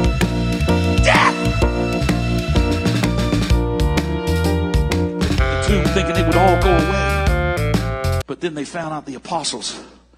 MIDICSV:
0, 0, Header, 1, 7, 480
1, 0, Start_track
1, 0, Tempo, 470588
1, 1656, Time_signature, 4, 2, 24, 8
1, 8382, End_track
2, 0, Start_track
2, 0, Title_t, "Violin section"
2, 0, Program_c, 0, 48
2, 0, Note_on_c, 0, 76, 84
2, 0, Note_on_c, 0, 88, 87
2, 3057, Note_off_c, 0, 76, 0
2, 3058, Note_off_c, 0, 88, 0
2, 3098, Note_on_c, 0, 86, 86
2, 3104, Note_on_c, 0, 74, 79
2, 3565, Note_off_c, 0, 86, 0
2, 3568, Note_off_c, 0, 74, 0
2, 8382, End_track
3, 0, Start_track
3, 0, Title_t, "Horn section"
3, 0, Program_c, 1, 61
3, 3585, Note_on_c, 1, 65, 75
3, 3587, Note_on_c, 1, 70, 86
3, 3588, Note_on_c, 1, 62, 80
3, 5288, Note_off_c, 1, 65, 0
3, 5289, Note_off_c, 1, 62, 0
3, 5289, Note_off_c, 1, 70, 0
3, 8382, End_track
4, 0, Start_track
4, 0, Title_t, "Reed electric piano"
4, 0, Program_c, 2, 4
4, 209, Note_on_c, 2, 53, 89
4, 213, Note_on_c, 2, 58, 78
4, 219, Note_on_c, 2, 62, 76
4, 229, Note_on_c, 2, 70, 95
4, 566, Note_off_c, 2, 53, 0
4, 568, Note_off_c, 2, 58, 0
4, 571, Note_off_c, 2, 62, 0
4, 576, Note_off_c, 2, 70, 0
4, 691, Note_on_c, 2, 53, 95
4, 693, Note_on_c, 2, 58, 84
4, 701, Note_on_c, 2, 62, 89
4, 707, Note_on_c, 2, 70, 100
4, 1046, Note_off_c, 2, 53, 0
4, 1047, Note_off_c, 2, 58, 0
4, 1051, Note_off_c, 2, 62, 0
4, 1054, Note_off_c, 2, 70, 0
4, 1171, Note_on_c, 2, 53, 87
4, 1176, Note_on_c, 2, 58, 87
4, 1183, Note_on_c, 2, 62, 89
4, 1186, Note_on_c, 2, 70, 98
4, 1525, Note_off_c, 2, 53, 0
4, 1528, Note_off_c, 2, 58, 0
4, 1531, Note_off_c, 2, 62, 0
4, 1533, Note_off_c, 2, 70, 0
4, 1650, Note_on_c, 2, 53, 126
4, 1662, Note_on_c, 2, 58, 112
4, 1662, Note_on_c, 2, 62, 115
4, 1667, Note_on_c, 2, 70, 127
4, 2004, Note_off_c, 2, 53, 0
4, 2010, Note_off_c, 2, 58, 0
4, 2010, Note_off_c, 2, 62, 0
4, 2013, Note_off_c, 2, 70, 0
4, 2130, Note_on_c, 2, 53, 90
4, 2134, Note_on_c, 2, 58, 81
4, 2146, Note_on_c, 2, 62, 77
4, 2146, Note_on_c, 2, 65, 99
4, 2484, Note_off_c, 2, 53, 0
4, 2485, Note_off_c, 2, 58, 0
4, 2491, Note_off_c, 2, 62, 0
4, 2492, Note_off_c, 2, 65, 0
4, 2600, Note_on_c, 2, 53, 87
4, 2603, Note_on_c, 2, 58, 85
4, 2611, Note_on_c, 2, 62, 84
4, 2613, Note_on_c, 2, 70, 97
4, 2958, Note_off_c, 2, 53, 0
4, 2960, Note_off_c, 2, 58, 0
4, 2964, Note_off_c, 2, 62, 0
4, 2965, Note_off_c, 2, 70, 0
4, 3087, Note_on_c, 2, 53, 89
4, 3095, Note_on_c, 2, 58, 79
4, 3098, Note_on_c, 2, 62, 78
4, 3104, Note_on_c, 2, 70, 93
4, 3441, Note_off_c, 2, 53, 0
4, 3445, Note_off_c, 2, 58, 0
4, 3447, Note_off_c, 2, 62, 0
4, 3450, Note_off_c, 2, 70, 0
4, 3562, Note_on_c, 2, 53, 83
4, 3569, Note_on_c, 2, 62, 70
4, 3576, Note_on_c, 2, 70, 87
4, 3919, Note_off_c, 2, 53, 0
4, 3922, Note_off_c, 2, 62, 0
4, 3926, Note_off_c, 2, 70, 0
4, 4043, Note_on_c, 2, 53, 81
4, 4056, Note_on_c, 2, 62, 70
4, 4063, Note_on_c, 2, 64, 80
4, 4399, Note_off_c, 2, 53, 0
4, 4406, Note_off_c, 2, 62, 0
4, 4409, Note_off_c, 2, 64, 0
4, 4528, Note_on_c, 2, 53, 83
4, 4537, Note_on_c, 2, 62, 75
4, 4545, Note_on_c, 2, 67, 88
4, 4882, Note_off_c, 2, 53, 0
4, 4887, Note_off_c, 2, 62, 0
4, 4890, Note_off_c, 2, 67, 0
4, 4999, Note_on_c, 2, 53, 83
4, 5013, Note_on_c, 2, 62, 75
4, 5015, Note_on_c, 2, 70, 88
4, 5358, Note_off_c, 2, 53, 0
4, 5365, Note_off_c, 2, 62, 0
4, 5366, Note_off_c, 2, 70, 0
4, 8382, End_track
5, 0, Start_track
5, 0, Title_t, "Tenor saxophone"
5, 0, Program_c, 3, 66
5, 5502, Note_on_c, 3, 48, 87
5, 5798, Note_on_c, 3, 50, 77
5, 5813, Note_off_c, 3, 48, 0
5, 5964, Note_on_c, 3, 52, 83
5, 5979, Note_off_c, 3, 50, 0
5, 6447, Note_off_c, 3, 52, 0
5, 6453, Note_on_c, 3, 53, 95
5, 6759, Note_on_c, 3, 55, 104
5, 6774, Note_off_c, 3, 53, 0
5, 7425, Note_on_c, 3, 53, 88
5, 7440, Note_off_c, 3, 55, 0
5, 7725, Note_on_c, 3, 50, 76
5, 7740, Note_off_c, 3, 53, 0
5, 7892, Note_off_c, 3, 50, 0
5, 7898, Note_on_c, 3, 48, 69
5, 8382, Note_off_c, 3, 48, 0
5, 8382, End_track
6, 0, Start_track
6, 0, Title_t, "Fingered electric bass"
6, 0, Program_c, 4, 33
6, 129, Note_on_c, 4, 36, 88
6, 194, Note_off_c, 4, 36, 0
6, 210, Note_on_c, 4, 34, 103
6, 496, Note_off_c, 4, 34, 0
6, 606, Note_on_c, 4, 38, 94
6, 671, Note_off_c, 4, 38, 0
6, 697, Note_on_c, 4, 41, 101
6, 916, Note_off_c, 4, 41, 0
6, 999, Note_on_c, 4, 46, 101
6, 1236, Note_off_c, 4, 46, 0
6, 1478, Note_on_c, 4, 34, 94
6, 1542, Note_off_c, 4, 34, 0
6, 1565, Note_on_c, 4, 33, 85
6, 1630, Note_off_c, 4, 33, 0
6, 2046, Note_on_c, 4, 36, 85
6, 2110, Note_off_c, 4, 36, 0
6, 2135, Note_on_c, 4, 34, 106
6, 2417, Note_off_c, 4, 34, 0
6, 2525, Note_on_c, 4, 38, 104
6, 2589, Note_off_c, 4, 38, 0
6, 2612, Note_on_c, 4, 41, 101
6, 2832, Note_off_c, 4, 41, 0
6, 2919, Note_on_c, 4, 46, 102
6, 3046, Note_off_c, 4, 46, 0
6, 3094, Note_on_c, 4, 34, 101
6, 3313, Note_off_c, 4, 34, 0
6, 3400, Note_on_c, 4, 33, 92
6, 3462, Note_off_c, 4, 33, 0
6, 3573, Note_on_c, 4, 34, 93
6, 3792, Note_off_c, 4, 34, 0
6, 3871, Note_on_c, 4, 38, 86
6, 4219, Note_off_c, 4, 38, 0
6, 4357, Note_on_c, 4, 40, 87
6, 4703, Note_off_c, 4, 40, 0
6, 4832, Note_on_c, 4, 38, 83
6, 4961, Note_off_c, 4, 38, 0
6, 5013, Note_on_c, 4, 41, 86
6, 5122, Note_off_c, 4, 41, 0
6, 5318, Note_on_c, 4, 27, 94
6, 5381, Note_off_c, 4, 27, 0
6, 5404, Note_on_c, 4, 28, 83
6, 5468, Note_off_c, 4, 28, 0
6, 5489, Note_on_c, 4, 29, 90
6, 5710, Note_off_c, 4, 29, 0
6, 5792, Note_on_c, 4, 36, 77
6, 6141, Note_off_c, 4, 36, 0
6, 6275, Note_on_c, 4, 33, 74
6, 6404, Note_off_c, 4, 33, 0
6, 6452, Note_on_c, 4, 34, 86
6, 6737, Note_off_c, 4, 34, 0
6, 6846, Note_on_c, 4, 36, 71
6, 7244, Note_off_c, 4, 36, 0
6, 7244, Note_on_c, 4, 38, 80
6, 7370, Note_off_c, 4, 38, 0
6, 7411, Note_on_c, 4, 38, 98
6, 7633, Note_off_c, 4, 38, 0
6, 7717, Note_on_c, 4, 33, 69
6, 8066, Note_off_c, 4, 33, 0
6, 8198, Note_on_c, 4, 29, 78
6, 8327, Note_off_c, 4, 29, 0
6, 8382, End_track
7, 0, Start_track
7, 0, Title_t, "Drums"
7, 45, Note_on_c, 9, 36, 95
7, 56, Note_on_c, 9, 51, 54
7, 147, Note_off_c, 9, 36, 0
7, 158, Note_off_c, 9, 51, 0
7, 215, Note_on_c, 9, 26, 102
7, 227, Note_on_c, 9, 51, 86
7, 229, Note_on_c, 9, 38, 123
7, 317, Note_off_c, 9, 26, 0
7, 329, Note_off_c, 9, 51, 0
7, 331, Note_off_c, 9, 38, 0
7, 534, Note_on_c, 9, 51, 66
7, 536, Note_on_c, 9, 38, 34
7, 616, Note_off_c, 9, 51, 0
7, 616, Note_on_c, 9, 51, 52
7, 638, Note_off_c, 9, 38, 0
7, 700, Note_off_c, 9, 51, 0
7, 700, Note_on_c, 9, 51, 91
7, 802, Note_off_c, 9, 51, 0
7, 854, Note_on_c, 9, 51, 43
7, 956, Note_off_c, 9, 51, 0
7, 996, Note_on_c, 9, 36, 100
7, 998, Note_on_c, 9, 51, 70
7, 1098, Note_off_c, 9, 36, 0
7, 1100, Note_off_c, 9, 51, 0
7, 1171, Note_on_c, 9, 38, 127
7, 1171, Note_on_c, 9, 51, 73
7, 1175, Note_on_c, 9, 26, 98
7, 1273, Note_off_c, 9, 38, 0
7, 1273, Note_off_c, 9, 51, 0
7, 1277, Note_off_c, 9, 26, 0
7, 1479, Note_on_c, 9, 51, 69
7, 1581, Note_off_c, 9, 51, 0
7, 1649, Note_on_c, 9, 51, 77
7, 1652, Note_on_c, 9, 36, 127
7, 1751, Note_off_c, 9, 51, 0
7, 1754, Note_off_c, 9, 36, 0
7, 1963, Note_on_c, 9, 51, 57
7, 2047, Note_on_c, 9, 38, 38
7, 2065, Note_off_c, 9, 51, 0
7, 2128, Note_on_c, 9, 51, 89
7, 2130, Note_off_c, 9, 38, 0
7, 2130, Note_on_c, 9, 38, 114
7, 2132, Note_on_c, 9, 26, 102
7, 2230, Note_off_c, 9, 51, 0
7, 2232, Note_off_c, 9, 38, 0
7, 2234, Note_off_c, 9, 26, 0
7, 2432, Note_on_c, 9, 51, 73
7, 2534, Note_off_c, 9, 51, 0
7, 2607, Note_on_c, 9, 38, 67
7, 2612, Note_on_c, 9, 36, 105
7, 2709, Note_off_c, 9, 38, 0
7, 2714, Note_off_c, 9, 36, 0
7, 2759, Note_on_c, 9, 38, 59
7, 2861, Note_off_c, 9, 38, 0
7, 2911, Note_on_c, 9, 38, 79
7, 3002, Note_off_c, 9, 38, 0
7, 3002, Note_on_c, 9, 38, 68
7, 3088, Note_off_c, 9, 38, 0
7, 3088, Note_on_c, 9, 38, 96
7, 3097, Note_on_c, 9, 26, 98
7, 3190, Note_off_c, 9, 38, 0
7, 3199, Note_off_c, 9, 26, 0
7, 3242, Note_on_c, 9, 38, 86
7, 3344, Note_off_c, 9, 38, 0
7, 3391, Note_on_c, 9, 38, 111
7, 3482, Note_off_c, 9, 38, 0
7, 3482, Note_on_c, 9, 38, 93
7, 3567, Note_on_c, 9, 42, 86
7, 3571, Note_on_c, 9, 36, 116
7, 3584, Note_off_c, 9, 38, 0
7, 3669, Note_off_c, 9, 42, 0
7, 3673, Note_off_c, 9, 36, 0
7, 3873, Note_on_c, 9, 36, 91
7, 3877, Note_on_c, 9, 42, 66
7, 3975, Note_off_c, 9, 36, 0
7, 3979, Note_off_c, 9, 42, 0
7, 4052, Note_on_c, 9, 42, 104
7, 4053, Note_on_c, 9, 38, 112
7, 4057, Note_on_c, 9, 26, 96
7, 4154, Note_off_c, 9, 42, 0
7, 4155, Note_off_c, 9, 38, 0
7, 4159, Note_off_c, 9, 26, 0
7, 4356, Note_on_c, 9, 42, 81
7, 4443, Note_off_c, 9, 42, 0
7, 4443, Note_on_c, 9, 42, 58
7, 4532, Note_off_c, 9, 42, 0
7, 4532, Note_on_c, 9, 42, 103
7, 4634, Note_off_c, 9, 42, 0
7, 4833, Note_on_c, 9, 36, 91
7, 4836, Note_on_c, 9, 42, 73
7, 4935, Note_off_c, 9, 36, 0
7, 4938, Note_off_c, 9, 42, 0
7, 5011, Note_on_c, 9, 38, 54
7, 5016, Note_on_c, 9, 26, 88
7, 5113, Note_off_c, 9, 38, 0
7, 5118, Note_off_c, 9, 26, 0
7, 5316, Note_on_c, 9, 38, 90
7, 5408, Note_off_c, 9, 38, 0
7, 5408, Note_on_c, 9, 38, 83
7, 5487, Note_on_c, 9, 49, 78
7, 5489, Note_on_c, 9, 36, 107
7, 5510, Note_off_c, 9, 38, 0
7, 5589, Note_off_c, 9, 49, 0
7, 5591, Note_off_c, 9, 36, 0
7, 5791, Note_on_c, 9, 36, 78
7, 5799, Note_on_c, 9, 42, 57
7, 5893, Note_off_c, 9, 36, 0
7, 5901, Note_off_c, 9, 42, 0
7, 5969, Note_on_c, 9, 42, 82
7, 5971, Note_on_c, 9, 38, 101
7, 6071, Note_off_c, 9, 42, 0
7, 6073, Note_off_c, 9, 38, 0
7, 6271, Note_on_c, 9, 42, 72
7, 6373, Note_off_c, 9, 42, 0
7, 6444, Note_on_c, 9, 42, 99
7, 6546, Note_off_c, 9, 42, 0
7, 6603, Note_on_c, 9, 42, 44
7, 6705, Note_off_c, 9, 42, 0
7, 6748, Note_on_c, 9, 42, 65
7, 6749, Note_on_c, 9, 36, 72
7, 6850, Note_off_c, 9, 42, 0
7, 6851, Note_off_c, 9, 36, 0
7, 6924, Note_on_c, 9, 38, 100
7, 6925, Note_on_c, 9, 42, 76
7, 7026, Note_off_c, 9, 38, 0
7, 7027, Note_off_c, 9, 42, 0
7, 7235, Note_on_c, 9, 42, 64
7, 7337, Note_off_c, 9, 42, 0
7, 7411, Note_on_c, 9, 36, 107
7, 7413, Note_on_c, 9, 42, 80
7, 7513, Note_off_c, 9, 36, 0
7, 7515, Note_off_c, 9, 42, 0
7, 7724, Note_on_c, 9, 42, 55
7, 7826, Note_off_c, 9, 42, 0
7, 7894, Note_on_c, 9, 42, 90
7, 7896, Note_on_c, 9, 38, 104
7, 7996, Note_off_c, 9, 42, 0
7, 7998, Note_off_c, 9, 38, 0
7, 8201, Note_on_c, 9, 42, 72
7, 8285, Note_off_c, 9, 42, 0
7, 8285, Note_on_c, 9, 42, 52
7, 8382, Note_off_c, 9, 42, 0
7, 8382, End_track
0, 0, End_of_file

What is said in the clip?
Death. They put him in the tomb thinking it would all go away. But then they found out the apostles,